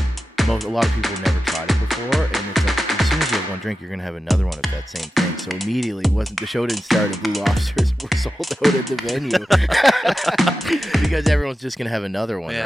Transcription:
0.17 closed hi-hat
0.39 kick, snare, closed hi-hat
0.61 closed hi-hat
0.83 kick, snare, closed hi-hat
1.04 snare, closed hi-hat
1.16 closed hi-hat
1.26 kick, snare
1.48 snare, closed hi-hat, open hi-hat
1.55 closed hi-hat
1.70 kick, snare, closed hi-hat
1.91 snare, closed hi-hat
2.13 kick, snare, closed hi-hat
2.35 snare, closed hi-hat
2.57 kick, snare, closed hi-hat
2.68 snare
2.78 snare, closed hi-hat
2.90 snare, closed hi-hat
3.00 kick, snare
3.12 snare
3.22 snare, closed hi-hat, open hi-hat
3.29 closed hi-hat
3.33 snare
4.31 kick, closed hi-hat
4.52 closed hi-hat
4.64 finger snap, kick, closed hi-hat
4.96 closed hi-hat, open hi-hat
5.03 closed hi-hat
5.17 snare, closed hi-hat
5.39 closed hi-hat
5.51 finger snap
5.61 closed hi-hat
5.83 closed hi-hat
6.04 kick, closed hi-hat
6.26 closed hi-hat
6.38 finger snap, closed hi-hat
6.70 closed hi-hat, open hi-hat
6.77 closed hi-hat
6.91 finger snap, snare, closed hi-hat
7.13 closed hi-hat
7.25 finger snap
7.35 closed hi-hat
7.47 finger snap, kick, snare
7.57 kick, closed hi-hat
7.78 kick, closed hi-hat
8.00 closed hi-hat
8.12 finger snap, kick, closed hi-hat
8.44 closed hi-hat, open hi-hat
8.51 closed hi-hat
8.65 snare, closed hi-hat
8.87 closed hi-hat
8.99 finger snap
9.09 closed hi-hat
9.31 closed hi-hat
9.52 kick, closed hi-hat
9.74 closed hi-hat
9.86 finger snap, closed hi-hat
10.18 closed hi-hat, open hi-hat
10.25 closed hi-hat
10.39 finger snap, snare, closed hi-hat
10.61 closed hi-hat
10.73 finger snap
10.83 closed hi-hat
10.94 finger snap, kick, snare
11.05 kick, closed hi-hat
11.26 kick, closed hi-hat

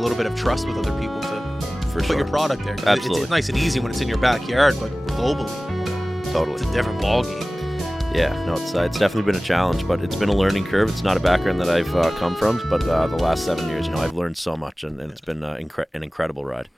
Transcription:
Already playing: F#3 A3 C#4 E4 G#4
0.06 A3 E4 F#4 G#4 E5, muted fingered electric bass stroke, cross-stick, closed hi-hat, low conga
0.28 A1, muted clean electric guitar stroke
0.43 F#1 F#3 A3 C#4 E4 G#4, muted clean electric guitar stroke, kick, closed hi-hat, muted conga
0.66 A3 E4 G#4 C#5
0.81 C#2 F#3 A3 C#4 E4 G#4, muted clean electric guitar stroke, kick, closed hi-hat, muted conga, low conga
1.06 muted clean electric guitar stroke
1.22 C#4, muted clean electric guitar stroke, cross-stick, closed hi-hat, high conga
1.44 C#2, muted clean electric guitar stroke
1.60 F#1 A3 B3 E4 G#4 C#5, cross-stick, closed hi-hat, high conga
1.82 muted clean electric guitar stroke, kick, closed hi-hat
1.98 E1 E3 G3 B3 D4 F#4 G4 B4, kick, closed hi-hat, muted conga
2.08 G4
2.20 muted clean electric guitar stroke
2.38 muted clean electric guitar stroke, closed hi-hat
2.59 G1 B3 D4 G4 B4
2.77 muted clean electric guitar stroke, cross-stick, closed hi-hat, high conga
2.97 B3 D4 G4 B4
3.14 muted clean electric guitar stroke, muted fingered electric bass stroke, closed hi-hat, low conga
3.35 G1, muted clean electric guitar stroke
3.52 A1 C#3 G3 A3 C4 F4, muted clean electric guitar stroke, kick, closed hi-hat, muted conga, low conga
3.74 muted clean electric guitar stroke
3.90 C#2 C#3 G3 A3 C4, closed hi-hat, low conga
3.94 F4
4.13 A3 C#4 G4 C5, kick
4.30 A3 C#4 G4 C5, cross-stick, closed hi-hat, high conga
4.51 C#2 C5, muted clean electric guitar stroke
4.69 C2 A3 C#4 G4 C5 C#5, closed hi-hat, high conga
4.90 A4, muted clean electric guitar stroke
5.06 D2 D3 F#3 A3 B3 D4 F#4 B4, kick, closed hi-hat, muted conga
5.10 C#4
5.47 muted clean electric guitar stroke, closed hi-hat
5.68 F#2 A3 D4 F#4 C#5
5.85 F#2 A3 D4 F#4 B4, cross-stick, closed hi-hat, high conga
6.06 muted clean electric guitar stroke
6.24 D2 A3 D4 F#4 C#5, closed hi-hat, low conga
6.46 muted clean electric guitar stroke
6.61 F#2 D3 F#3 A3 B3 E4 F#4, muted clean electric guitar stroke, kick, closed hi-hat, muted conga
6.84 A3 D4 F#4 B4
7.00 F#2 D3 F#3 A3 B3 F#4, muted clean electric guitar stroke, kick, closed hi-hat, muted conga, low conga
7.04 D4
7.22 muted clean electric guitar stroke, closed hi-hat
7.40 F#4, muted clean electric guitar stroke, cross-stick, closed hi-hat, high conga
7.61 D2, muted clean electric guitar stroke
7.79 E1 A3 D4 E4 F#4 B4, closed hi-hat, high conga
8.00 muted clean electric guitar stroke, kick, closed hi-hat
8.16 F#1 D3 F#3 A#3 C#4 D4 E4 A#4 C#5, kick, closed hi-hat, muted conga
8.39 muted clean electric guitar stroke
8.56 muted clean electric guitar stroke, closed hi-hat
8.77 A#1 D4 E4 A#4 C#5
8.95 muted clean electric guitar stroke, cross-stick, closed hi-hat, high conga
9.16 D4 E4 A#4 C#5
9.33 muted clean electric guitar stroke, muted fingered electric bass stroke, closed hi-hat, low conga
9.54 A#1, muted clean electric guitar stroke
9.70 F#2 D3 F#3 A#3 C#4 D4 E4 A#4 C#5, kick, closed hi-hat, muted conga, low conga
9.93 muted clean electric guitar stroke
10.09 F#1 D3 F#3 A#3 C#4 D4 E4 F#4 A#4 C#5, closed hi-hat, low conga
10.31 muted clean electric guitar stroke, kick
10.49 D4 E4 A#4 C#5, cross-stick, closed hi-hat, high conga
10.71 F#1
10.88 A#1, muted clean electric guitar stroke, cross-stick, closed hi-hat, high conga
11.09 D4 E4 A#4 D5, closed hi-hat
11.25 B1 D3 A3 B3 C#4 D4 E4 F#4 A4 C#5, kick, closed hi-hat, muted conga
11.64 muted clean electric guitar stroke, closed hi-hat
11.80 G4
11.86 D2 D4 E4 G#4 A4 D5
12.03 D4 E4 A4 C#5, cross-stick, closed hi-hat, high conga
12.24 muted clean electric guitar stroke
12.42 D4 E4 A4 D5, muted fingered electric bass stroke, closed hi-hat, low conga
12.64 D2, muted clean electric guitar stroke
12.79 B1 D3 A3 B3 C#4 E4, muted clean electric guitar stroke, kick, closed hi-hat, muted conga
13.01 D4 E4 A4 C#5
13.17 E2 D3 A3 B3 C#4 E4 F#4, muted clean electric guitar stroke, kick, closed hi-hat, muted conga, low conga
13.40 muted clean electric guitar stroke, closed hi-hat
13.57 E4, muted clean electric guitar stroke, cross-stick, closed hi-hat, high conga
13.79 E2, muted clean electric guitar stroke
13.95 B1 D4 E4 A4 C#5, cross-stick, closed hi-hat, high conga

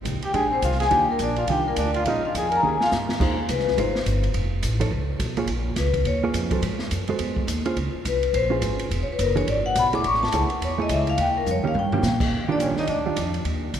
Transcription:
0.05 C2, kick, hi-hat pedal, ride
0.22 G4 G5, muted upright bass stroke, ride
0.34 A#1 G#3 D4 G4 G#4 G#5, kick, ride
0.50 C4 C5
0.62 C2 F4 F5, kick, hi-hat pedal, ride
0.72 snare
0.80 G#4 G#5, snare, ride
0.91 D#2 D#3 G3 D4 F4 G4 G5, kick, ride
1.10 A#3 A#4
1.19 A#1 D4, kick, hi-hat pedal, ride
1.24 D5
1.36 F4 F5, ride
1.48 C2 D#3 G3 D4 F4 G4, kick, ride
1.52 G5
1.66 A#3 A#4
1.76 D2 D4, kick, hi-hat pedal, ride
1.81 D5
1.94 F4 F5, ride
2.05 A#1 G#3 C#4 D#4 F4 D#5, kick, ride
2.24 F4 F5, muted upright bass stroke
2.34 F2 G#4 G#5, kick, hi-hat pedal, ride
2.51 A#4, ride
2.56 A#5
2.63 D#2 D#3 A#3 C#4 G4 G#4
2.67 G#5
2.81 F4 F5, snare
2.92 G2, snare, hi-hat pedal
3.09 snare
3.20 D#2 G#3 D#4 F4 C5, kick, crash
3.49 C2 B4, kick, hi-hat pedal, ride
3.59 snare
3.68 snare
3.77 G#1 G#3 D#4 F4 C5, kick, ride
3.95 snare
4.06 G1, kick, hi-hat pedal, ride
4.23 ride
4.34 F1, kick, ride
4.62 A1, kick, hi-hat pedal, ride
4.80 F3 D#4 A4 C#5, ride
4.90 C#2, kick
5.19 B1, kick, hi-hat pedal, ride
5.37 A#3 F4 G#4 C#5, ride
5.47 A#1, kick, ride
5.76 C#2 B4, kick, snare, hi-hat pedal, ride
5.94 kick, ride
6.05 D#2 C#5, kick, ride
6.24 A#3 F4 G#4 C#5
6.33 F2, kick, hi-hat pedal, ride
6.51 G#3 F#4 A4 C5, kick, ride
6.62 G#2, kick, ride
6.79 snare
6.91 F#2, kick, hi-hat pedal, ride
7.08 G#3 F#4 A4 C5, ride
7.19 E2, kick, ride
7.36 kick
7.47 D#2, kick, hi-hat pedal, ride
7.65 C#4 F4 G#4 C5, ride
7.76 C#2, kick, ride
7.94 muted upright bass stroke
8.05 C2 B4, kick, hi-hat pedal, ride
8.23 ride
8.33 A#1 C5, kick, ride
8.50 C#4 F4 G#4 C5
8.62 G#1, kick, hi-hat pedal, ride
8.79 ride
8.91 E1, kick, ride
9.03 C#5
9.12 B4
9.19 F#1 A#4, kick, hi-hat pedal, ride
9.36 E3 D4 G#4 C#5, ride
9.48 G#1 D5, kick, ride
9.66 F#5
9.75 B1 B5, kick, hi-hat pedal, ride
9.93 A3 E4 G#4 C#5 D6, ride
10.04 A1 C#6, kick, ride
10.14 snare
10.23 A5, snare
10.32 C#2 A3 E4 G#4 C#5, kick, hi-hat pedal, ride
10.50 muted upright bass stroke, ride
10.61 E2 C#5, kick, ride
10.78 A3 E4 G#4 C#5 D#5
10.89 C#2 E5, kick, hi-hat pedal, ride
11.07 F5, ride
11.18 D#2 G5, kick, ride
11.38 A#4
11.46 F2, hi-hat pedal, high tom
11.51 C#5
11.64 D#3 A#3 C#4 G4 F5, muted upright bass stroke
11.74 G2, high tom
11.79 G5
11.92 D#3 A#3 C#4 G4, floor tom
12.03 A#2, snare, hi-hat pedal
12.20 kick, crash
12.31 D#2, kick
12.49 D#3 G3 D4 F4 D5, muted upright bass stroke
12.59 A#1 C#4, kick, hi-hat pedal, ride
12.64 C#5
12.77 D#4 D#5, muted upright bass stroke, snare
12.87 D2 D4 D5, kick, ride
13.06 D#3 G3 D4 F4
13.16 F2, kick, hi-hat pedal, ride
13.34 ride
13.44 D#2, kick, ride
13.74 C#2, kick, hi-hat pedal, ride

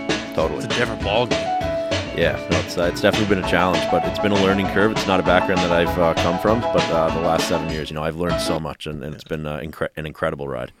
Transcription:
Already playing: C#5
0.08 B1 E3 A3 C#4 E4, snare, closed hi-hat
0.24 A3 C#4 E4, muted upright bass stroke, closed hi-hat
0.39 C#2 A2 E3 A3 C#4 E4, kick, closed hi-hat
0.54 A3 C#4 E4, muted upright bass stroke, closed hi-hat
0.69 A1 E3 A3 C#4 E4, snare, closed hi-hat
0.85 A3 C#4 E4, muted upright bass stroke, kick, closed hi-hat
1.00 E2 B2 E3 G#3 D4 E4, kick, closed hi-hat
1.14 E3 G#3 D4 E4, muted upright bass stroke, closed hi-hat
1.30 D2 E3 G#3 D4 E4 E5, snare, closed hi-hat
1.46 E3 G#3 D4 E4 F#5, muted upright bass stroke, closed hi-hat
1.60 E2 B2 E3 G#3 D4 E4 E5, kick, closed hi-hat
1.75 E3 G#3 D4 E4, closed hi-hat
1.90 F#2 E3 G#3 D4 E4 D5, snare, closed hi-hat
2.06 E3 G#3 D4 E4 C#5, kick, closed hi-hat
2.22 E2 G#2 B2 E3 G#3 D4 E4 D5, kick, closed hi-hat
2.36 E3 G#3 D4 E4, muted upright bass stroke, closed hi-hat
2.51 F#2 E3 G#3 D4 E4, snare, closed hi-hat
2.66 E3 G#3 D4 E4, muted upright bass stroke, closed hi-hat
2.82 E2 B2 E3 G#3 D4 E4, kick, closed hi-hat
2.97 E3 G#3 D4 E4, muted upright bass stroke, closed hi-hat
3.12 D2 E3 G#3 D4 E4, snare, closed hi-hat
3.27 E3 G#3 D4 E4, kick, closed hi-hat
3.42 C#2 A2 E3 A3 C#4 E4 C#5 E5 A5, kick, closed hi-hat
3.57 A3 C#4 E4 C#5 E5 A5, muted upright bass stroke, closed hi-hat
3.73 A1 E3 A3 C#4 E4 C#5 E5 A5, snare, closed hi-hat
3.88 C#4 E4 C#5 E5 F#5 A5, muted upright bass stroke, closed hi-hat
3.92 A3
4.02 F#1 A2 E3 A3 C#4 E4 C#5 E5 A5, kick, closed hi-hat
4.18 A3 C#4 E4 C#5 E5 G#5, closed hi-hat
4.33 G#1 E3 A3 C#4 E4 C#5 E5 A5, snare, closed hi-hat
4.48 C#4 E4 B4 C#5 E5 F#5, kick, closed hi-hat
4.53 A3
4.63 A1 A2 E3 A3 C#4 E4 C#5 E5 F#5, kick, closed hi-hat
4.78 C#4 E4 C#5 E5 A5, muted upright bass stroke, closed hi-hat
4.83 A3
4.94 B1 E3 A3 C#4 E4 C#5 E5 B5, snare, closed hi-hat
5.09 C#4 E4 C#5 E5 G#5, muted upright bass stroke, closed hi-hat
5.13 A3
5.24 C#2 A2 E3 A3 C#4 E4 C#5 E5 A5, kick, closed hi-hat
5.40 A3 C#4 E4 C#5 E5 A5, muted upright bass stroke, closed hi-hat
5.55 D2 E3 A3 C#4 E4 C#5 E5 G#5, snare, closed hi-hat
5.70 C#4 E4 C#5 E5 A5, kick, closed hi-hat
5.74 A3
5.85 E2 B2 E3 G#3 D4 E4 B4 E5 G#5, kick, closed hi-hat
6.01 E3 G#3 D4 E4 B4 E5 G#5, muted upright bass stroke, closed hi-hat
6.16 F#2 E3 G#3 D4 E4 B4 E5 F#5, snare, closed hi-hat
6.31 E3 G#3 D4 E4 B4 E5 F#5 G#5, muted upright bass stroke, closed hi-hat
6.47 E2 G#2 B2 E3 G#3 D4 E4 B4 E5 G#5, kick, closed hi-hat
6.61 E3 G#3 D4 E4 B4 E5 G#5, closed hi-hat
6.76 A#2 E3 G#3 D4 E4 B4 E5 G#5, snare, closed hi-hat
6.92 E3 G#3 D4 E4 B4 D5 E5 G#5, kick, closed hi-hat
7.07 A2 E3 A3 C#4 E4 C#5 E5 A5, kick, closed hi-hat
7.22 A3 C#4 E4 C#5 E5 F#5, closed hi-hat
7.37 C#3 E3 A3 C#4 E4 C#5 E5 A5, snare, closed hi-hat
7.52 A3 C#4 E4 C#5 E5 A5, muted upright bass stroke, closed hi-hat
7.69 kick, crash
8.27 A1 A2 E3 A3 C#4 D#5, kick, ride
8.31 E4 E5
8.44 E3 A3 C#4 E4, ride

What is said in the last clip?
totally. it's a different ball game. Yeah, no, it's uh, it's definitely been a challenge, but it's been a learning curve. It's not a background that I've uh, come from, but uh, the last seven years, you know, I've learned so much, and, and it's been uh, incre- an incredible ride.